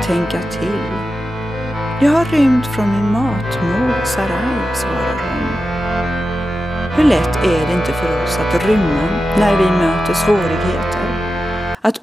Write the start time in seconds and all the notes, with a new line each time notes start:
0.05 A1 A2 E4 A4 C5
0.27 C4
0.47 A3
0.69 C4
0.89 E4 B4
1.10 C4
1.30 A3
1.51 C4
1.72 E3 C4 E4 A4
1.94 C4
2.15 A3
2.34 C4
2.58 E4
2.79 C4
3.00 A3
3.22 C4
3.41 C2 C3 E4 G4 C5
3.64 E4
3.86 B3 B4 C5 E5
4.09 E4
4.29 B3
4.52 E4
4.72 G3
4.94 E4
5.16 F1 F2 A4 C5 F5
5.37 A3
5.58 F3
5.80 A3
6.01 C4 G5
6.23 A3
6.45 F4
6.66 A3
6.89 B1 B2 D4 F4 B4
7.10 B3
7.33 A3 A4 B4 D5
7.53 B3
7.74 A3
7.95 B3
8.15 F3
8.37 B3
8.59 E1 E2 G#4 B4 E5
8.81 G#3
9.02 E3
9.25 G#3
9.46 D4 D5 E5 G#5
9.69 G#3
9.89 E4
10.11 G#3
10.33 F1 F2 F4 B4
10.55 A3
10.77 F3 F4 A4 C5
10.97 A3
11.19 C4
11.42 A3
11.63 F3